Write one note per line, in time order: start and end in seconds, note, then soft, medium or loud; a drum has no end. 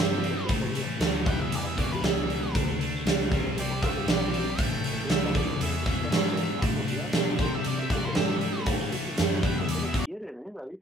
0.00 0.47 G2 medium
0.00 0.21 C3 medium
0.00 0.22 G3 medium
0.00 0.22 C4 medium
0.00 0.47 G4 medium
0.00 0.49 E5 medium
0.22 0.47 C3 medium
0.22 0.47 G3 medium
0.22 0.47 C4 medium
0.22 open hi-hat soft
0.47 0.72 A2 medium
0.47 0.99 A2 medium
0.47 0.73 E3 medium
0.47 0.74 A3 loud
0.47 kick medium
0.47 open hi-hat medium
0.74 0.98 A2 medium
0.74 0.99 E3 medium
0.74 0.98 A3 medium
0.74 open hi-hat soft
0.99 1.51 D2 medium
0.99 1.24 A2 medium
0.99 1.24 E3 loud
0.99 1.24 A3 medium
0.99 snare medium
0.99 open hi-hat medium
1.24 1.47 E2 medium
1.24 1.48 B2 medium
1.24 1.48 E3 medium
1.24 kick medium
1.24 open hi-hat soft
1.28 1.39 B4 medium
1.28 1.40 G5 medium
1.40 1.53 G#4 medium
1.40 1.55 E5 medium
1.48 1.74 E2 medium
1.48 2.02 E2 medium
1.48 1.75 B2 medium
1.48 1.75 E3 medium
1.48 open hi-hat medium
1.54 1.66 G#4 medium
1.54 1.66 D5 medium
1.67 1.79 G#4 medium
1.67 1.78 E5 medium
1.75 2.01 E2 medium
1.75 2.02 B2 loud
1.75 2.02 E3 medium
1.75 1.91 D5 medium
1.75 kick medium
1.75 open hi-hat soft
1.81 1.92 F#4 medium
1.92 2.04 D4 medium
1.92 2.04 B4 medium
2.02 2.53 C#2 medium
2.02 2.26 E2 medium
2.02 2.27 B2 medium
2.02 2.27 E3 medium
2.02 2.53 E5 medium
2.02 snare loud
2.02 open hi-hat medium
2.06 2.53 G#4 medium
2.27 2.52 E2 medium
2.27 2.53 B2 medium
2.27 2.53 E3 medium
2.27 open hi-hat soft
2.54 3.05 D2 medium
2.54 2.79 D3 medium
2.54 2.79 A3 medium
2.54 2.80 D4 medium
2.54 kick loud
2.54 open hi-hat medium
2.80 3.04 D3 medium
2.80 3.04 A3 medium
2.80 3.05 D4 loud
2.80 open hi-hat soft
3.05 3.56 C#2 medium
3.05 3.30 D3 medium
3.05 3.30 A3 loud
3.05 3.30 D4 loud
3.05 snare loud
3.05 open hi-hat medium
3.32 3.55 C3 medium
3.32 3.55 G3 medium
3.32 3.57 C4 medium
3.32 kick medium
3.32 open hi-hat soft
3.56 4.06 C2 medium
3.56 3.80 C3 medium
3.56 3.81 G3 medium
3.56 3.81 C4 medium
3.56 3.82 G4 medium
3.56 3.85 D5 medium
3.56 open hi-hat medium
3.81 4.06 C3 medium
3.81 4.07 G3 loud
3.81 4.07 C4 loud
3.81 4.10 G4 medium
3.81 4.09 E5 medium
3.81 kick medium
3.81 open hi-hat soft
4.07 4.57 B1 medium
4.07 4.31 C3 medium
4.07 4.31 G3 medium
4.07 4.32 C4 medium
4.07 4.57 G4 medium
4.07 snare loud
4.07 open hi-hat medium
4.11 4.61 D5 medium
4.32 4.57 C3 medium
4.32 4.57 G3 medium
4.32 4.58 C4 loud
4.32 open hi-hat soft
4.58 5.08 A1 medium
4.58 4.83 A2 medium
4.58 4.84 E3 medium
4.58 4.84 A3 medium
4.58 5.10 G5 medium
4.58 kick loud
4.58 open hi-hat medium
4.64 5.13 A4 medium
4.84 5.07 A2 medium
4.84 5.07 E3 medium
4.84 5.07 A3 medium
4.84 open hi-hat soft
5.08 5.60 C#2 medium
5.08 5.33 A2 medium
5.08 5.33 E3 loud
5.08 5.33 A3 loud
5.08 5.36 E5 medium
5.08 snare loud
5.08 open hi-hat medium
5.14 5.36 A4 medium
5.33 5.59 E2 medium
5.33 5.60 B2 medium
5.33 5.60 E3 medium
5.33 5.61 D5 medium
5.33 kick medium
5.33 open hi-hat soft
5.38 5.60 G#4 medium
5.60 5.84 E2 medium
5.60 6.10 E2 medium
5.60 5.84 B2 medium
5.60 5.84 E3 medium
5.60 6.59 G#4 medium
5.60 6.61 E5 medium
5.60 open hi-hat medium
5.85 6.09 E2 medium
5.85 6.10 B2 medium
5.85 6.11 E3 loud
5.85 kick medium
5.85 open hi-hat medium
6.10 6.35 E2 medium
6.10 6.61 G#2 medium
6.10 6.36 B2 medium
6.10 6.36 E3 medium
6.10 snare medium
6.10 open hi-hat medium
6.36 6.61 E2 medium
6.36 6.60 B2 medium
6.36 6.61 E3 medium
6.36 open hi-hat soft
6.61 7.12 A2 medium
6.61 6.86 D3 medium
6.61 6.87 A3 medium
6.61 6.86 D4 medium
6.61 kick medium
6.61 open hi-hat medium
6.87 7.12 D3 medium
6.87 7.13 A3 medium
6.87 7.13 D4 medium
6.87 open hi-hat soft
7.13 7.63 B2 loud
7.13 7.38 D3 medium
7.13 7.38 A3 medium
7.13 7.38 D4 medium
7.13 snare loud
7.13 open hi-hat medium
7.39 7.63 C3 medium
7.39 7.64 G3 medium
7.39 7.64 C4 medium
7.39 7.52 C5 medium
7.39 7.54 G5 medium
7.39 kick medium
7.39 open hi-hat soft
7.53 7.63 G4 medium
7.53 7.67 E5 medium
7.64 7.88 C3 medium
7.64 7.90 C3 medium
7.64 7.89 G3 medium
7.64 7.89 C4 medium
7.64 7.75 G4 medium
7.64 7.79 D5 medium
7.64 open hi-hat medium
7.76 7.92 G4 medium
7.76 7.92 E5 medium
7.89 8.14 C3 medium
7.89 8.15 G3 loud
7.89 8.15 C4 medium
7.89 8.04 F#4 medium
7.89 8.04 D5 medium
7.89 muted picked electric bass stroke soft
7.89 kick medium
7.89 open hi-hat medium
8.04 8.16 E4 medium
8.04 8.17 C5 medium
8.15 8.66 G#2 medium
8.15 8.40 C3 medium
8.15 8.40 G3 medium
8.15 8.41 C4 medium
8.15 8.65 G4 medium
8.15 8.65 E5 medium
8.15 snare medium
8.15 open hi-hat medium
8.41 8.65 C3 medium
8.41 8.65 G3 medium
8.41 8.66 C4 medium
8.41 open hi-hat soft
8.65 8.91 A2 medium
8.65 8.91 E3 medium
8.65 8.92 A3 medium
8.65 kick loud
8.65 open hi-hat medium
8.92 9.15 A2 medium
8.92 9.16 E3 medium
8.92 9.16 A3 medium
8.92 muted picked electric bass stroke soft
8.92 open hi-hat soft
9.16 9.68 F#2 medium
9.16 9.41 A2 medium
9.16 9.42 E3 medium
9.16 9.42 A3 loud
9.16 snare loud
9.16 open hi-hat medium
9.43 9.66 E2 medium
9.43 9.67 B2 medium
9.43 9.68 E3 medium
9.43 9.56 B4 medium
9.43 9.57 G5 medium
9.43 kick medium
9.43 open hi-hat soft
9.58 9.70 G#4 medium
9.58 9.71 E5 medium
9.68 9.92 E2 medium
9.68 10.06 E2 medium
9.68 9.92 B2 medium
9.68 9.94 E3 medium
9.68 9.82 D5 medium
9.68 open hi-hat medium
9.72 9.83 G#4 medium
9.85 9.96 G#4 medium
9.85 9.96 E5 medium
9.93 10.06 E2 medium
9.93 10.06 B2 medium
9.93 10.06 E3 loud
9.93 kick medium
9.93 open hi-hat medium
9.98 10.06 F#4 medium
9.98 10.06 D5 medium